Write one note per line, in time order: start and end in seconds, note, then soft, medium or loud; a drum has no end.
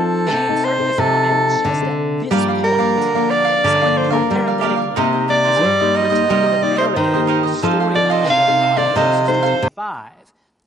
0.00 0.28 F3 medium
0.00 0.32 F3 medium
0.00 0.29 C4 medium
0.00 0.29 D#4 medium
0.00 0.29 A4 medium
0.00 0.66 A4 medium
0.31 0.95 C3 medium
0.31 0.88 C3 medium
0.48 0.76 C4 medium
0.48 0.77 D#4 medium
0.48 0.77 A4 medium
0.64 1.01 C5 loud
0.79 0.91 C4 medium
0.79 0.92 D#4 medium
0.79 0.92 A4 medium
0.97 1.55 C3 medium
0.97 1.61 F3 medium
0.97 1.26 C4 medium
0.97 1.26 D#4 medium
0.97 1.26 A4 medium
0.97 1.99 A4 medium
1.30 1.75 C4 soft
1.30 1.75 D#4 medium
1.30 1.76 A4 medium
1.64 2.28 C3 medium
1.64 2.21 D3 medium
1.81 2.26 C4 medium
1.81 2.26 A4 medium
2.31 2.94 G2 medium
2.31 2.62 F3 medium
2.31 2.97 G3 medium
2.31 2.62 A#3 medium
2.31 2.63 D4 medium
2.31 2.46 G4 medium
2.31 2.47 A#4 medium
2.31 2.47 D5 medium
2.31 2.47 F5 medium
2.48 2.63 A#4 soft
2.48 2.63 D5 soft
2.48 2.63 F5 soft
2.63 3.32 A#4 medium
2.63 muted cavaquinho stroke soft
2.77 3.07 F3 medium
2.77 3.07 A#3 medium
2.77 3.08 D4 medium
2.77 3.13 A#4 medium
2.77 3.12 D5 medium
2.77 3.12 F5 medium
2.97 3.54 D3 medium
2.97 3.61 D3 medium
3.14 3.75 F3 medium
3.14 3.76 A#3 medium
3.14 3.76 D4 medium
3.14 3.29 A#4 soft
3.14 3.30 D5 soft
3.14 3.30 F5 soft
3.30 3.46 G4 soft
3.30 3.46 A#4 medium
3.30 3.98 D5 loud
3.30 3.45 D5 medium
3.30 3.43 F5 medium
3.45 3.63 A#4 medium
3.45 3.62 D5 medium
3.45 3.61 F5 medium
3.63 4.27 G2 medium
3.63 4.21 D3 medium
3.63 3.79 G4 medium
3.63 3.80 A#4 medium
3.63 3.80 D5 medium
3.63 3.80 F5 medium
3.81 4.09 F3 medium
3.81 4.09 A#3 medium
3.81 4.09 D4 medium
3.81 4.11 A#4 soft
3.81 4.10 D5 soft
3.81 4.09 F5 medium
3.97 4.12 C5 medium
4.10 4.57 F3 medium
4.10 4.57 A#3 medium
4.10 4.57 D4 medium
4.10 4.29 A#4 medium
4.10 4.45 A#4 medium
4.10 4.45 D5 medium
4.10 4.44 F5 medium
4.30 4.94 D3 medium
4.30 4.87 G3 medium
4.30 4.77 A#4 medium
4.48 4.61 A#4 soft
4.48 4.61 D5 soft
4.48 4.62 F5 soft
4.61 4.83 F3 medium
4.61 4.83 A#3 medium
4.61 4.83 D4 medium
4.61 4.78 G4 medium
4.61 4.77 A#4 medium
4.61 4.76 D5 medium
4.61 4.75 F5 medium
4.76 4.95 A#4 soft
4.76 4.94 D5 soft
4.76 4.94 F5 soft
4.96 5.60 C3 medium
4.96 5.64 C3 medium
4.96 5.25 A#3 medium
4.96 5.12 D#4 medium
4.96 5.25 D#4 medium
4.96 5.25 G4 medium
4.96 5.12 A#4 medium
4.96 5.12 C5 medium
4.96 5.12 D#5 medium
5.13 5.27 A#4 soft
5.13 5.27 C5 soft
5.13 5.28 D#5 soft
5.28 5.61 A#3 medium
5.28 5.61 D#4 medium
5.28 5.61 G4 medium
5.28 5.97 D5 loud
5.28 muted cavaquinho stroke soft
5.44 5.78 A#4 medium
5.44 5.78 C5 medium
5.63 6.27 G2 medium
5.63 6.20 G3 medium
5.80 6.08 A#3 medium
5.80 6.09 D#4 medium
5.80 6.09 G4 medium
5.80 5.94 A#4 soft
5.80 5.94 C5 soft
5.80 5.95 D#5 medium
5.94 6.11 D#4 soft
5.94 6.11 A#4 soft
5.94 6.10 C5 medium
5.94 6.64 D#5 loud
5.94 6.09 D#5 medium
6.10 6.23 A#3 medium
6.10 6.24 D#4 medium
6.10 6.24 G4 medium
6.10 6.28 A#4 medium
6.10 6.28 C5 medium
6.10 6.27 D#5 medium
6.29 6.93 C3 medium
6.29 6.87 G3 medium
6.29 6.50 A#3 soft
6.29 6.45 D#4 medium
6.29 6.50 D#4 medium
6.29 6.50 G4 medium
6.29 6.45 A#4 medium
6.29 6.46 C5 medium
6.29 6.45 D#5 medium
6.46 6.77 A#4 soft
6.46 6.76 C5 soft
6.46 6.75 D#5 medium
6.62 6.94 A#3 medium
6.62 6.94 D#4 medium
6.62 6.94 G4 medium
6.62 6.77 D5 medium
6.76 7.11 A#4 soft
6.76 7.11 C5 medium
6.76 6.86 C5 medium
6.76 7.10 D#5 medium
6.96 7.60 G2 medium
6.96 7.53 D#3 medium
6.96 7.43 C5 medium
7.14 7.58 A#3 medium
7.14 7.59 D#4 medium
7.14 7.59 G4 medium
7.14 7.27 A#4 soft
7.14 7.28 C5 soft
7.14 7.28 D#5 soft
7.27 7.44 D#4 medium
7.27 7.44 A#4 medium
7.27 7.43 C5 medium
7.27 7.42 D#5 medium
7.43 7.61 A#4 soft
7.43 7.61 C5 soft
7.43 7.60 D#5 soft
7.62 8.26 F3 medium
7.62 8.29 F3 medium
7.62 7.91 C4 medium
7.62 7.78 D#4 medium
7.62 7.91 D#4 medium
7.62 7.78 A4 medium
7.62 7.91 A4 medium
7.62 7.79 C5 medium
7.62 7.79 F5 medium
7.80 7.94 A4 soft
7.80 7.94 C5 soft
7.80 7.94 F5 soft
7.94 8.41 C4 medium
7.94 8.41 D#4 soft
7.94 8.41 A4 medium
7.94 8.12 D5 medium
7.94 muted cavaquinho stroke soft
8.10 8.44 A4 medium
8.10 8.44 C5 medium
8.10 8.29 D#5 medium
8.10 8.43 F5 medium
8.29 8.86 C3 medium
8.29 8.93 C3 medium
8.29 8.79 F5 loud
8.47 8.75 C4 medium
8.47 8.75 D#4 medium
8.47 8.75 A4 medium
8.47 8.61 A4 soft
8.47 8.62 C5 soft
8.47 8.62 F5 soft
8.61 8.77 D#4 medium
8.61 8.77 A4 medium
8.61 8.76 C5 soft
8.61 8.76 F5 medium
8.77 8.89 C4 medium
8.77 8.90 D#4 medium
8.77 8.90 A4 medium
8.77 8.94 A4 medium
8.77 8.94 C5 medium
8.77 8.95 D5 medium
8.77 8.94 F5 medium
8.95 9.52 C3 medium
8.95 9.59 F3 medium
8.95 9.16 C4 medium
8.95 9.11 D#4 medium
8.95 9.16 D#4 soft
8.95 9.12 A4 medium
8.95 9.16 A4 medium
8.95 9.12 C5 medium
8.95 9.27 D#5 medium
8.95 9.12 F5 medium
9.13 9.44 A4 soft
9.13 9.43 C5 soft
9.13 9.41 F5 medium
9.28 9.60 C4 medium
9.28 9.60 D#4 medium
9.28 9.60 A4 medium
9.28 9.68 C5 medium
9.43 9.68 A4 medium
9.43 9.68 C5 medium
9.43 9.68 F5 medium
9.62 9.68 C3 medium